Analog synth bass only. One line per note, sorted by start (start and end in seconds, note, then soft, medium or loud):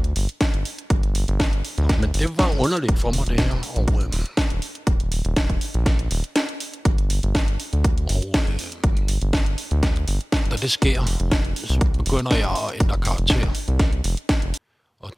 0.00 0.13 D2 loud
0.16 0.27 G1 medium
0.54 0.64 G1 loud
0.90 1.25 G1 loud
1.28 1.62 G1 loud
1.78 2.11 D2 loud
2.14 2.25 G1 medium
2.52 2.62 G1 loud
2.88 3.23 D#1 loud
3.26 3.60 D#1 loud
3.76 4.10 A#1 loud
4.12 4.24 D#1 medium
4.50 4.60 D#1 loud
4.87 5.21 D#1 loud
5.25 5.58 D#1 loud
5.74 6.08 A#1 loud
6.11 6.22 D#1 loud
6.85 7.20 G1 loud
7.23 7.57 G1 loud
7.73 8.06 D2 loud
8.09 8.20 G1 medium
8.47 8.57 G1 loud
8.84 9.18 G1 loud
9.21 9.55 G1 loud
9.71 10.05 D2 loud
10.08 10.19 G1 medium
10.45 10.55 G1 loud
10.82 11.17 F1 loud
11.20 11.53 F1 loud
11.69 12.03 C2 loud
12.06 12.17 F1 medium
12.44 12.54 F1 loud
12.80 13.15 F1 loud
13.18 13.52 F1 loud
13.68 14.01 C2 loud
14.04 14.15 F1 medium
14.42 14.52 F1 loud